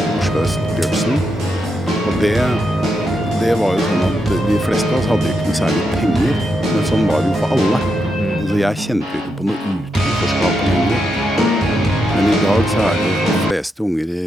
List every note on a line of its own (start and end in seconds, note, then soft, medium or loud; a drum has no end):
0.00 0.20 G#1 medium
0.00 0.19 G#2 medium
0.00 0.20 D#3 medium
0.00 0.20 G#3 medium
0.00 0.22 F5 medium
0.20 0.44 G#1 medium
0.20 0.42 G#2 medium
0.20 0.43 D#3 medium
0.20 1.13 D#5 medium
0.20 kick medium
0.20 closed hi-hat medium
0.44 0.68 G#1 medium
0.44 0.67 G#2 medium
0.44 0.67 D#3 medium
0.44 kick loud
0.44 closed hi-hat medium
0.68 0.92 G#1 medium
0.68 0.91 G#2 medium
0.68 0.91 D#3 medium
0.68 closed hi-hat medium
0.92 1.15 G#1 medium
0.92 1.14 G#2 medium
0.92 1.15 D#3 medium
0.92 snare loud
0.92 closed hi-hat medium
1.16 1.39 G#1 medium
1.16 1.39 G#2 medium
1.16 1.39 D#3 medium
1.16 kick medium
1.16 closed hi-hat medium
1.39 1.64 F#1 medium
1.39 1.63 F#2 medium
1.39 1.64 C#3 medium
1.39 1.64 F#3 medium
1.39 closed hi-hat medium
1.64 1.87 F#1 medium
1.64 1.86 F#2 medium
1.64 1.86 C#3 medium
1.64 closed hi-hat medium
1.87 2.11 F#1 medium
1.87 2.10 F#2 medium
1.87 2.11 C#3 medium
1.87 2.11 F#3 medium
1.87 2.37 C#5 medium
1.87 snare medium
1.87 closed hi-hat medium
2.11 2.35 F#1 medium
2.11 2.34 F#2 medium
2.11 2.34 C#3 medium
2.11 kick medium
2.11 closed hi-hat medium
2.35 2.58 G#1 medium
2.35 2.59 G#2 medium
2.35 2.59 D#3 medium
2.35 2.59 G#3 medium
2.35 2.58 D#5 medium
2.35 kick loud
2.35 closed hi-hat medium
2.59 2.82 G#1 medium
2.59 2.81 G#2 medium
2.59 2.81 D#3 medium
2.59 3.06 D#5 medium
2.59 closed hi-hat medium
2.83 3.06 G#1 medium
2.83 3.05 G#2 medium
2.83 3.05 D#3 medium
2.83 snare loud
2.83 closed hi-hat medium
3.07 3.30 G#1 medium
3.07 3.29 G#2 medium
3.07 3.29 D#3 medium
3.07 3.53 F5 loud
3.07 kick medium
3.07 closed hi-hat medium
3.31 3.54 G#1 medium
3.31 3.53 G#2 medium
3.31 3.53 D#3 medium
3.31 closed hi-hat medium
3.54 3.77 G#1 medium
3.54 3.76 G#2 medium
3.54 3.76 D#3 medium
3.54 3.77 F5 medium
3.54 closed hi-hat medium
3.78 4.01 G#1 medium
3.78 4.01 G#2 medium
3.78 4.01 D#3 medium
3.78 4.01 G#3 loud
3.78 4.27 D#5 medium
3.78 snare medium
3.78 closed hi-hat medium
3.90 snare soft
4.02 4.25 G#1 medium
4.02 4.24 G#2 medium
4.02 4.24 D#3 medium
4.02 kick medium
4.02 closed hi-hat medium
4.26 4.49 G#1 medium
4.26 4.47 G#2 medium
4.26 4.47 D#3 medium
4.26 4.59 C5 medium
4.26 kick loud
4.26 closed hi-hat medium
4.49 4.72 G#1 medium
4.49 4.71 G#2 medium
4.49 4.71 D#3 medium
4.49 closed hi-hat medium
4.63 4.95 D#5 medium
4.73 4.96 G#1 medium
4.73 4.95 G#2 medium
4.73 4.95 D#3 medium
4.73 snare loud
4.73 closed hi-hat medium
4.96 5.20 G#1 medium
4.96 5.19 G#2 medium
4.96 5.19 D#3 medium
4.96 5.70 D#5 loud
4.96 kick medium
4.96 closed hi-hat medium
5.21 5.44 G#1 medium
5.21 5.43 G#2 medium
5.21 5.43 D#3 medium
5.21 closed hi-hat medium
5.44 5.67 D#2 medium
5.44 5.66 G#2 medium
5.44 5.66 D#3 medium
5.44 closed hi-hat medium
5.67 5.91 C#2 medium
5.67 5.90 C#3 medium
5.67 5.91 G#3 medium
5.67 5.91 C#4 medium
5.67 5.93 C#5 medium
5.67 snare loud
5.67 closed hi-hat medium
5.80 snare soft
5.91 6.15 C#2 medium
5.91 6.13 C#3 medium
5.91 6.13 G#3 medium
5.91 6.17 F5 loud
5.91 kick medium
5.91 closed hi-hat medium
6.16 6.38 G#1 medium
6.16 6.38 G#2 medium
6.16 6.39 D#3 medium
6.16 6.39 G#3 medium
6.16 6.62 D#5 medium
6.16 kick loud
6.16 closed hi-hat medium
6.39 6.62 G#1 medium
6.39 6.61 G#2 medium
6.39 6.62 D#3 medium
6.39 closed hi-hat medium
6.63 6.86 G#1 medium
6.63 6.85 G#2 medium
6.63 6.85 D#3 medium
6.63 7.10 D#5 medium
6.63 snare loud
6.63 closed hi-hat medium
6.86 7.10 G#1 medium
6.86 7.08 G#2 medium
6.86 7.09 D#3 medium
6.86 kick medium
6.86 closed hi-hat medium
7.10 7.33 G#1 medium
7.10 7.32 G#2 medium
7.10 7.32 D#3 medium
7.10 7.34 F5 loud
7.10 closed hi-hat medium
7.34 7.57 G#1 medium
7.34 7.56 G#2 medium
7.34 7.56 D#3 medium
7.34 7.57 D#5 medium
7.34 closed hi-hat medium
7.57 7.81 G#1 medium
7.57 7.80 G#2 medium
7.57 7.80 D#3 medium
7.57 7.81 G#3 medium
7.57 8.06 C5 medium
7.57 snare medium
7.57 closed hi-hat medium
7.69 snare soft
7.81 8.04 F1 medium
7.81 8.03 G#2 medium
7.81 8.03 D#3 medium
7.81 kick medium
7.81 closed hi-hat medium
8.05 8.26 G#2 medium
8.05 8.26 D#3 medium
8.05 8.50 C5 medium
8.29 8.50 G#2 medium
8.29 8.51 D#3 medium
8.52 8.74 G#2 medium
8.52 8.74 D#3 medium
8.78 8.98 G#2 medium
8.78 8.99 D#3 medium
9.01 9.23 F#2 medium
9.01 9.23 C#3 medium
9.01 9.23 F#3 medium
9.24 9.45 F#2 medium
9.24 9.46 C#3 medium
9.47 9.70 F#2 medium
9.47 9.70 C#3 medium
9.47 9.70 F#3 medium
9.71 9.93 F#2 medium
9.71 9.93 C#3 medium
9.95 10.11 C#2 medium
9.95 10.18 C#3 medium
9.95 10.19 G#3 loud
9.95 10.19 C#4 loud
9.95 11.83 C#4 medium
9.95 11.83 G#4 medium
9.95 10.40 D#5 medium
9.95 11.83 D#5 medium
9.95 kick loud
9.95 crash loud
9.95 crash medium
10.19 10.36 C#2 medium
10.19 10.41 C#3 medium
10.19 10.43 G#3 medium
10.19 10.42 C#4 medium
10.19 crash medium
10.31 snare soft
10.42 10.75 C#2 medium
10.42 10.64 C#3 medium
10.42 10.66 G#3 medium
10.42 10.65 C#4 medium
10.42 10.87 F5 medium
10.42 snare loud
10.42 crash medium
10.66 10.89 C#3 medium
10.66 10.90 G#3 loud
10.66 10.89 C#4 loud
10.66 kick medium
10.66 crash medium
10.89 11.06 C#2 medium
10.89 11.12 C#3 medium
10.89 11.13 G#3 medium
10.89 11.12 C#4 loud
10.89 11.35 G#5 loud
10.89 crash medium
11.13 11.30 C#2 medium
11.13 11.36 C#3 medium
11.13 11.37 G#3 medium
11.13 11.37 C#4 medium
11.13 crash medium
11.37 11.54 A#2 medium
11.37 11.59 C#3 loud
11.37 11.61 G#3 loud
11.37 11.61 C#4 loud
11.37 11.62 A#5 loud
11.37 snare loud
11.37 crash medium
11.61 11.85 G1 medium
11.61 11.83 C#3 medium
11.61 11.85 G#3 medium
11.61 11.83 C#4 medium
11.61 12.10 G#5 loud
11.61 kick medium
11.61 crash medium
11.85 12.00 G#1 medium
11.85 12.08 G#2 medium
11.85 12.09 D#3 loud
11.85 13.51 G#3 medium
11.85 12.10 G#3 loud
11.85 13.51 D#4 medium
11.85 13.51 A#4 medium
11.85 kick loud
11.85 crash medium
12.09 12.25 G#1 medium
12.09 12.30 G#2 medium
12.09 12.31 D#3 medium
12.09 12.32 G#3 medium
12.09 12.33 F5 medium
12.09 crash medium
12.21 snare soft
12.32 12.64 G#1 medium
12.32 12.54 G#2 medium
12.32 12.55 D#3 medium
12.32 12.56 G#3 loud
12.32 12.57 D#5 medium
12.32 snare loud
12.32 crash medium
12.55 12.77 G#2 medium
12.55 12.78 D#3 loud
12.55 12.79 G#3 loud
12.55 kick medium
12.55 crash medium
12.60 13.48 C5 medium
12.79 12.96 G#1 medium
12.79 13.01 G#2 medium
12.79 13.02 D#3 medium
12.79 13.03 G#3 medium
12.79 crash medium
13.02 13.19 G#1 medium
13.02 13.25 G#2 medium
13.02 13.26 D#3 medium
13.02 13.27 G#3 medium
13.02 crash medium
13.26 13.43 F#2 medium
13.26 13.48 G#2 medium
13.26 13.49 D#3 loud
13.26 13.50 G#3 loud
13.26 snare loud
13.26 crash medium